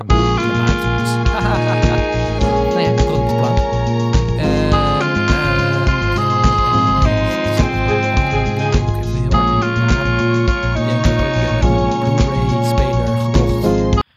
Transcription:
0.09 A#1 C#3 F3 G#3 A#3 E4 F4 G#4 A#4 G#5 C#6, kick, crash
0.19 F4
0.25 closed hi-hat
0.38 F4, closed hi-hat
0.54 A#2, closed hi-hat
0.68 kick, snare, clap
0.84 A#1, closed hi-hat
0.98 A#2, closed hi-hat
1.13 closed hi-hat
1.25 F4, kick, closed hi-hat
1.41 A#1, closed hi-hat
1.52 D#4, closed hi-hat
1.56 A#2
1.68 closed hi-hat
1.83 A#2, kick, snare, clap
1.98 kick, closed hi-hat
2.12 A#1, open hi-hat
2.26 A1, closed hi-hat
2.33 D#4
2.39 A#1 C#3 F3 G#3 A#3 C#4 F4, kick, closed hi-hat
2.49 G#4
2.56 closed hi-hat
2.71 closed hi-hat
2.85 A#2, closed hi-hat
2.97 C#4, kick, snare, clap
3.15 A#1, closed hi-hat
3.27 A#2 A#4 A#5, closed hi-hat
3.44 snare, closed hi-hat
3.57 kick, closed hi-hat
3.72 A#1, closed hi-hat
3.87 A#2, closed hi-hat
4.00 closed hi-hat
4.14 A#1, kick, snare, clap
4.28 kick, closed hi-hat
4.42 G#1 D#3 F3 G#3 C4 F4 C5 D#5 C6, open hi-hat
4.57 closed hi-hat
4.72 G#4, kick, closed hi-hat
4.87 closed hi-hat
5.01 F4, closed hi-hat
5.15 G#2, closed hi-hat
5.29 kick, snare, clap
5.44 G#1, closed hi-hat
5.58 G#2, closed hi-hat
5.73 closed hi-hat
5.87 F4, kick, closed hi-hat
6.01 G#1, closed hi-hat
6.16 G#2 G#4, closed hi-hat
6.30 closed hi-hat
6.44 G#2, kick, snare, clap
6.58 kick, closed hi-hat
6.71 G#2 D#3 F3 G#3 C4 F4, open hi-hat
6.87 G1, closed hi-hat
7.02 G#1 D#4, kick, closed hi-hat
7.17 closed hi-hat
7.31 closed hi-hat
7.44 G#2, closed hi-hat
7.58 F3 G#3 C4 D#4 G#4, kick, snare, clap
7.74 G#1, closed hi-hat
7.88 G#2 F3 G#3 D#4 G#4, closed hi-hat
8.03 snare, closed hi-hat
8.17 G#4 G#5, kick, closed hi-hat
8.31 G#1 F3 G#3 D#4 G#4, closed hi-hat
8.46 G#2, closed hi-hat
8.59 F3 G#3 D#4 G#4, closed hi-hat
8.74 G#1, kick, snare, clap
8.88 kick, closed hi-hat
9.03 A1, open hi-hat
9.17 closed hi-hat
9.30 A#1 C3 F3 G#3 A#3 F4 G#4 C#5 G#5 A#5 C#6, kick, closed hi-hat
9.38 C#3
9.47 closed hi-hat
9.62 F4, closed hi-hat
9.76 A#2, closed hi-hat
9.90 kick, snare, clap
10.05 A#1, closed hi-hat
10.19 A#2, closed hi-hat
10.34 snare, closed hi-hat
10.47 F4, kick, closed hi-hat
10.63 A#1, closed hi-hat
10.75 A#2 D#4, closed hi-hat
10.90 closed hi-hat
11.05 A#2, kick, snare, clap
11.19 kick, closed hi-hat
11.33 A#1, open hi-hat
11.47 A1, closed hi-hat
11.61 A#1 C3 F3 G#3 A#3 C#4 F4 A#5, kick, closed hi-hat
11.68 C#3
11.78 closed hi-hat
11.91 closed hi-hat
12.05 A#2, closed hi-hat
12.19 C#4, kick, snare, clap
12.35 A#1, closed hi-hat
12.49 A#2, closed hi-hat
12.64 snare, closed hi-hat
12.78 kick, closed hi-hat
12.93 A#1, closed hi-hat
13.07 A#2, closed hi-hat
13.20 closed hi-hat
13.34 A#1 C#3 F3 G#3 A#3 F4, kick, snare, clap
13.49 kick, closed hi-hat
13.62 G#1 D#3 F3 G#3 C4 F4 C5 D#5 C6, open hi-hat
13.78 closed hi-hat
13.93 kick, closed hi-hat
13.97 G#4

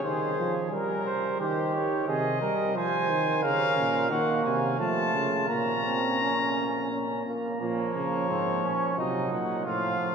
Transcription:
0.03 D#3 G#4 C5
0.38 F3
0.71 G3 A#4
1.06 C5
1.40 D#3 G4 C5
1.75 C#5
2.08 C3 G#4 D#5
2.41 G3 A#4
2.76 F3 C5 G#5
3.10 D#3
3.43 C#3 C#4 A#4 F5
3.77 A#2
4.10 D#3 A#3 F#4 F#5
4.45 C3 G#5
4.80 F3 A3 F4 A5
5.15 C#3
5.49 A#2 A#3 C#4 A#5
5.86 C4
6.22 C#4
6.92 C#4
7.26 A#3
7.61 A#2 F3 A#3 C#5
7.95 C#3
8.29 G#2 C4
8.63 A#2 C#4
8.98 C3 F#3 D#4 D#5
9.32 A#2 F#5
9.65 A2 F3 F4 F5
10.00 A2

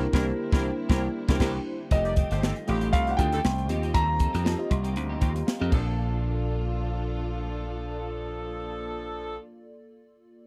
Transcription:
Already playing: D3 G3 A#3 C4 D4 E4 G4 A#4 C5
0.13 C2 E3 A#3 D4 E4 G4 A#4 C5, kick, snare
0.52 C2 E3 A#3 D4 E4 G4 A#4 C5, kick, snare
0.89 C2 E3 A#3 D4 E4 G4 A#4 C5, kick, snare
1.28 C2 E3 A#3 D4 E4 G4 A#4 C5, kick, snare
1.40 C2 E3 A#3 D4 E4 G4 A#4 C5, kick, snare, crash
1.91 F1 D#3 G3 A3 C4 F4 G4 D#5, kick, closed hi-hat
2.05 G4 A#4 D5, muted clean electric guitar stroke, closed hi-hat
2.16 D#3 A3 C4 G4, kick, closed hi-hat
2.30 G1 D#3 A3 C4 G4 A4 C5, snare, closed hi-hat
2.42 D#3 A3 C4 D#4 G4 A4, snare
2.56 muted clean electric guitar stroke, closed hi-hat
2.67 A1 A3 C4 D#4 F4 G4 D#5, muted clean electric guitar stroke, closed hi-hat
2.81 D#3 A3 C4 G4, closed hi-hat
2.93 C2 C4 D#4 A4 F5, kick, closed hi-hat
3.07 C4 D#4 G4, muted clean electric guitar stroke, closed hi-hat
3.11 F#5
3.17 D2 D#3 A3 C4 F4 G4 D#5 G5, kick, closed hi-hat
3.32 D#3 A3 C4 D#4 G4 A4, closed hi-hat
3.44 C2, muted clean electric guitar stroke, snare
3.58 muted clean electric guitar stroke, closed hi-hat
3.68 D#2 F3 G3 A#3 C4 D#4 F4 G4 D#5, closed hi-hat
3.82 F3 C4 D#4 G4, closed hi-hat
3.94 D#2 F3 C4 D#4 A4 A#5, kick, closed hi-hat
4.08 muted clean electric guitar stroke
4.19 F3 C4 D#4 A4, kick, closed hi-hat
4.33 F2 F3 C4 D#4 G4, closed hi-hat
4.44 F3 C4 D#4 F4 G4 A4 D#5, snare
4.58 C4 F4 G4 D#5, muted clean electric guitar stroke
4.69 C2 C6, muted clean electric guitar stroke, kick, closed hi-hat
4.84 F3 C4 D#4 G4, closed hi-hat
4.95 D2 A#5, muted clean electric guitar stroke, closed hi-hat
5.09 F3 C4 D#4 G4
5.20 D#2 F3 C4 D#4 G4 G5, kick, closed hi-hat
5.34 muted clean electric guitar stroke, closed hi-hat
5.46 F5, muted clean electric guitar stroke, snare
5.59 F2 F3 C4 D#4 F4 G4 D#5
5.69 A#1 A#2 F3 A#3 D4 F4 A4, kick, crash
5.73 D4 A4 D5

